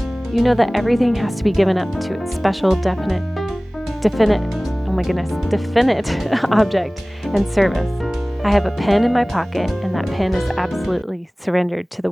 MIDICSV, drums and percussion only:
0, 0, Header, 1, 2, 480
1, 0, Start_track
1, 0, Key_signature, -2, "major"
1, 0, Tempo, 387597
1, 951, Time_signature, 3, 2, 24, 8
1, 13651, End_track
2, 0, Start_track
2, 0, Title_t, "Drums"
2, 303, Note_on_c, 9, 51, 45
2, 427, Note_off_c, 9, 51, 0
2, 469, Note_on_c, 9, 44, 51
2, 469, Note_on_c, 9, 51, 59
2, 470, Note_on_c, 9, 36, 23
2, 593, Note_off_c, 9, 36, 0
2, 593, Note_off_c, 9, 44, 0
2, 593, Note_off_c, 9, 51, 0
2, 949, Note_on_c, 9, 51, 51
2, 951, Note_on_c, 9, 36, 19
2, 1073, Note_off_c, 9, 51, 0
2, 1074, Note_off_c, 9, 36, 0
2, 1426, Note_on_c, 9, 51, 51
2, 1432, Note_on_c, 9, 36, 27
2, 1550, Note_off_c, 9, 51, 0
2, 1556, Note_off_c, 9, 36, 0
2, 1745, Note_on_c, 9, 36, 46
2, 1869, Note_off_c, 9, 36, 0
2, 1912, Note_on_c, 9, 36, 22
2, 1912, Note_on_c, 9, 44, 45
2, 1912, Note_on_c, 9, 51, 57
2, 2036, Note_off_c, 9, 36, 0
2, 2036, Note_off_c, 9, 44, 0
2, 2036, Note_off_c, 9, 51, 0
2, 2223, Note_on_c, 9, 51, 40
2, 2347, Note_off_c, 9, 51, 0
2, 2383, Note_on_c, 9, 51, 45
2, 2392, Note_on_c, 9, 36, 17
2, 2507, Note_off_c, 9, 51, 0
2, 2516, Note_off_c, 9, 36, 0
2, 2866, Note_on_c, 9, 44, 64
2, 2866, Note_on_c, 9, 51, 62
2, 2873, Note_on_c, 9, 36, 23
2, 2990, Note_off_c, 9, 44, 0
2, 2990, Note_off_c, 9, 51, 0
2, 2997, Note_off_c, 9, 36, 0
2, 3191, Note_on_c, 9, 51, 43
2, 3315, Note_off_c, 9, 51, 0
2, 3349, Note_on_c, 9, 44, 54
2, 3349, Note_on_c, 9, 51, 60
2, 3354, Note_on_c, 9, 36, 18
2, 3473, Note_off_c, 9, 44, 0
2, 3473, Note_off_c, 9, 51, 0
2, 3478, Note_off_c, 9, 36, 0
2, 3833, Note_on_c, 9, 36, 22
2, 3833, Note_on_c, 9, 51, 51
2, 3957, Note_off_c, 9, 36, 0
2, 3957, Note_off_c, 9, 51, 0
2, 4313, Note_on_c, 9, 36, 28
2, 4313, Note_on_c, 9, 51, 57
2, 4437, Note_off_c, 9, 36, 0
2, 4437, Note_off_c, 9, 51, 0
2, 4789, Note_on_c, 9, 44, 53
2, 4789, Note_on_c, 9, 51, 64
2, 4792, Note_on_c, 9, 36, 18
2, 4912, Note_off_c, 9, 44, 0
2, 4912, Note_off_c, 9, 51, 0
2, 4916, Note_off_c, 9, 36, 0
2, 5102, Note_on_c, 9, 51, 41
2, 5226, Note_off_c, 9, 51, 0
2, 5273, Note_on_c, 9, 51, 49
2, 5275, Note_on_c, 9, 36, 15
2, 5397, Note_off_c, 9, 51, 0
2, 5398, Note_off_c, 9, 36, 0
2, 5591, Note_on_c, 9, 51, 64
2, 5715, Note_off_c, 9, 51, 0
2, 5752, Note_on_c, 9, 44, 62
2, 5754, Note_on_c, 9, 36, 23
2, 5876, Note_off_c, 9, 44, 0
2, 5878, Note_off_c, 9, 36, 0
2, 6234, Note_on_c, 9, 44, 58
2, 6234, Note_on_c, 9, 51, 56
2, 6235, Note_on_c, 9, 36, 18
2, 6358, Note_off_c, 9, 44, 0
2, 6358, Note_off_c, 9, 51, 0
2, 6359, Note_off_c, 9, 36, 0
2, 6551, Note_on_c, 9, 51, 39
2, 6675, Note_off_c, 9, 51, 0
2, 6716, Note_on_c, 9, 36, 23
2, 6721, Note_on_c, 9, 51, 51
2, 6840, Note_off_c, 9, 36, 0
2, 6844, Note_off_c, 9, 51, 0
2, 7197, Note_on_c, 9, 36, 20
2, 7198, Note_on_c, 9, 44, 49
2, 7198, Note_on_c, 9, 51, 60
2, 7321, Note_off_c, 9, 36, 0
2, 7322, Note_off_c, 9, 44, 0
2, 7322, Note_off_c, 9, 51, 0
2, 7509, Note_on_c, 9, 51, 42
2, 7513, Note_on_c, 9, 38, 56
2, 7633, Note_off_c, 9, 51, 0
2, 7637, Note_off_c, 9, 38, 0
2, 7678, Note_on_c, 9, 44, 55
2, 7678, Note_on_c, 9, 51, 60
2, 7679, Note_on_c, 9, 36, 22
2, 7802, Note_off_c, 9, 44, 0
2, 7802, Note_off_c, 9, 51, 0
2, 7803, Note_off_c, 9, 36, 0
2, 7995, Note_on_c, 9, 51, 37
2, 8119, Note_off_c, 9, 51, 0
2, 8160, Note_on_c, 9, 36, 18
2, 8162, Note_on_c, 9, 51, 55
2, 8284, Note_off_c, 9, 36, 0
2, 8286, Note_off_c, 9, 51, 0
2, 8641, Note_on_c, 9, 36, 26
2, 8643, Note_on_c, 9, 44, 58
2, 8643, Note_on_c, 9, 51, 70
2, 8765, Note_off_c, 9, 36, 0
2, 8767, Note_off_c, 9, 44, 0
2, 8767, Note_off_c, 9, 51, 0
2, 8952, Note_on_c, 9, 51, 47
2, 9076, Note_off_c, 9, 51, 0
2, 9119, Note_on_c, 9, 44, 53
2, 9119, Note_on_c, 9, 51, 67
2, 9120, Note_on_c, 9, 36, 23
2, 9243, Note_off_c, 9, 44, 0
2, 9243, Note_off_c, 9, 51, 0
2, 9244, Note_off_c, 9, 36, 0
2, 9431, Note_on_c, 9, 51, 42
2, 9555, Note_off_c, 9, 51, 0
2, 9594, Note_on_c, 9, 51, 51
2, 9598, Note_on_c, 9, 36, 21
2, 9718, Note_off_c, 9, 51, 0
2, 9722, Note_off_c, 9, 36, 0
2, 9912, Note_on_c, 9, 36, 47
2, 10036, Note_off_c, 9, 36, 0
2, 10075, Note_on_c, 9, 51, 64
2, 10077, Note_on_c, 9, 36, 23
2, 10199, Note_off_c, 9, 51, 0
2, 10201, Note_off_c, 9, 36, 0
2, 10547, Note_on_c, 9, 44, 46
2, 10547, Note_on_c, 9, 51, 58
2, 10553, Note_on_c, 9, 36, 26
2, 10671, Note_off_c, 9, 44, 0
2, 10671, Note_off_c, 9, 51, 0
2, 10677, Note_off_c, 9, 36, 0
2, 10864, Note_on_c, 9, 51, 43
2, 10988, Note_off_c, 9, 51, 0
2, 11029, Note_on_c, 9, 51, 53
2, 11033, Note_on_c, 9, 36, 19
2, 11153, Note_off_c, 9, 51, 0
2, 11156, Note_off_c, 9, 36, 0
2, 11511, Note_on_c, 9, 44, 54
2, 11511, Note_on_c, 9, 51, 65
2, 11513, Note_on_c, 9, 36, 23
2, 11635, Note_off_c, 9, 44, 0
2, 11635, Note_off_c, 9, 51, 0
2, 11637, Note_off_c, 9, 36, 0
2, 11825, Note_on_c, 9, 51, 49
2, 11949, Note_off_c, 9, 51, 0
2, 11986, Note_on_c, 9, 44, 65
2, 11986, Note_on_c, 9, 51, 67
2, 11990, Note_on_c, 9, 36, 17
2, 12110, Note_off_c, 9, 44, 0
2, 12110, Note_off_c, 9, 51, 0
2, 12114, Note_off_c, 9, 36, 0
2, 12466, Note_on_c, 9, 51, 59
2, 12470, Note_on_c, 9, 36, 19
2, 12590, Note_off_c, 9, 51, 0
2, 12594, Note_off_c, 9, 36, 0
2, 12783, Note_on_c, 9, 36, 83
2, 12786, Note_on_c, 9, 49, 78
2, 12907, Note_off_c, 9, 36, 0
2, 12910, Note_off_c, 9, 49, 0
2, 12952, Note_on_c, 9, 44, 56
2, 13076, Note_off_c, 9, 44, 0
2, 13261, Note_on_c, 9, 51, 47
2, 13385, Note_off_c, 9, 51, 0
2, 13428, Note_on_c, 9, 51, 55
2, 13429, Note_on_c, 9, 36, 23
2, 13551, Note_off_c, 9, 51, 0
2, 13552, Note_off_c, 9, 36, 0
2, 13651, End_track
0, 0, End_of_file